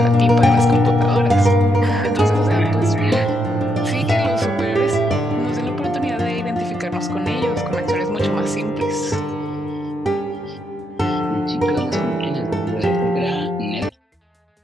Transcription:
0.00 1.27 A#2 medium
0.00 0.72 A#3 medium
0.00 0.28 A#4 medium
0.00 0.39 F5 loud
0.14 0.71 D4 medium
0.29 0.43 A#4 medium
0.43 1.31 D3 medium
0.43 1.27 G5 loud
0.57 0.85 A#4 medium
0.72 1.31 D4 medium
0.86 1.15 A#4 medium
1.02 1.31 A#3 medium
1.16 1.31 A#4 medium
1.30 2.18 G2 medium
1.30 2.16 F5 loud
1.45 1.73 A#4 medium
1.61 2.21 A#3 medium
1.75 2.04 A#4 medium
1.89 2.20 D4 medium
2.05 2.18 A#4 medium
2.19 3.09 G#2 medium
2.19 3.08 G#4 loud
2.35 2.64 D4 medium
2.51 3.12 E3 medium
2.65 2.96 D4 medium
2.82 3.12 E4 medium
2.98 3.13 D4 medium
3.12 4.06 A2 medium
3.12 3.74 C5 loud
3.28 3.60 D4 medium
3.45 4.09 F3 medium
3.61 3.92 D4 medium
3.76 4.09 F4 medium
3.76 4.08 D5 medium
3.93 4.09 D4 medium
4.09 5.09 A2 medium
4.09 4.41 E5 medium
4.25 4.57 E4 medium
4.42 5.12 G3 medium
4.42 4.92 C#5 medium
4.59 4.91 E4 medium
4.75 5.11 G4 medium
4.93 5.10 E4 soft
4.93 5.11 E5 medium
5.11 7.20 D3 medium
5.11 6.86 D5 medium
5.31 5.66 D4 soft
5.49 6.19 F3 medium
5.67 6.01 D4 soft
5.84 6.18 F4 medium
6.02 6.37 D4 medium
6.19 6.91 F3 medium
6.19 6.55 F4 medium
6.38 6.73 D4 soft
6.56 7.25 F4 medium
6.74 7.08 D4 medium
6.92 7.25 F3 medium
7.10 7.25 D4 soft
7.26 8.18 D3 medium
7.26 8.16 F3 soft
7.26 8.17 D4 soft
7.26 7.41 A4 medium
7.42 7.57 A#4 medium
7.57 7.73 D5 medium
7.73 7.88 C5 medium
7.88 8.18 A#4 medium
8.19 9.10 D3 medium
8.19 9.08 G3 soft
8.19 9.09 E4 soft
8.19 8.78 C5 medium
8.81 9.11 A#4 medium
9.12 10.04 D3 medium
9.12 10.03 A4 medium
10.06 10.96 G3 soft
10.06 10.96 C#4 medium
10.06 10.96 G4 medium
10.99 11.90 D3 medium
10.99 11.89 F3 soft
10.99 11.89 A3 soft
10.99 11.60 A4 medium
11.61 11.77 A#4 medium
11.77 11.92 D5 medium
11.92 12.80 E3 medium
11.92 12.79 G3 soft
11.92 12.79 A3 soft
11.92 12.50 C#5 medium
12.52 12.68 A4 medium
12.67 12.83 F4 medium
12.83 13.79 F3 medium
12.83 13.78 G4 medium
13.82 13.89 A3 medium
13.82 13.89 D4 medium
13.82 13.89 D5 medium

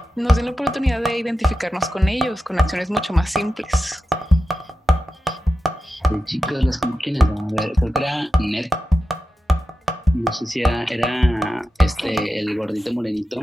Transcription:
0.30 calabash thump medium
0.30 calabash click medium
0.48 calabash click soft
0.67 calabash click medium
0.86 calabash thump medium
1.06 calabash click medium
1.45 calabash thump medium
1.45 calabash click medium
1.53 calabash click soft
1.82 calabash click medium
2.02 calabash thump medium
2.21 calabash click medium
2.59 calabash thump medium
2.59 calabash click medium
2.69 calabash click soft
2.78 calabash click soft
2.97 calabash click medium
3.16 calabash thump medium
3.16 calabash click soft
3.36 calabash click medium
3.45 calabash click soft
3.64 calabash click soft
3.73 calabash thump medium
3.73 calabash click medium
3.92 calabash click soft
4.12 calabash click medium
4.22 calabash click soft
4.31 calabash thump medium
4.51 calabash click medium
4.60 calabash click soft
4.69 calabash click soft
4.89 calabash thump medium
4.89 calabash click medium
5.08 calabash click soft
5.27 calabash click medium
5.47 calabash thump medium
5.66 calabash click medium
6.05 calabash thump medium
6.05 calabash click medium
6.14 calabash click soft
6.43 calabash click medium
6.63 calabash thump medium
6.83 calabash click medium
7.21 calabash thump medium
7.21 calabash click medium
7.40 calabash click soft
7.58 calabash click medium
7.77 calabash thump medium
7.96 calabash click medium
8.34 calabash thump medium
8.34 calabash click medium
8.44 calabash click soft
8.72 calabash click medium
8.92 calabash thump medium
9.11 calabash click medium
9.50 calabash thump medium
9.50 calabash click medium
9.69 calabash click soft
9.88 calabash click medium
10.07 calabash thump medium
10.27 calabash click medium
10.65 calabash thump medium
10.65 calabash click medium
10.75 calabash click soft
11.03 calabash click medium
11.23 calabash thump medium
11.42 calabash click medium
11.80 calabash thump medium
11.80 calabash click medium
12.09 calabash click soft
12.17 calabash click medium

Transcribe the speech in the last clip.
nos den la oportunidad de identificarnos con ellos, con acciones mucho más simples. El chico de las computadoras, a ver, creo que era Ned. No sé si era, este, el gordito morenito.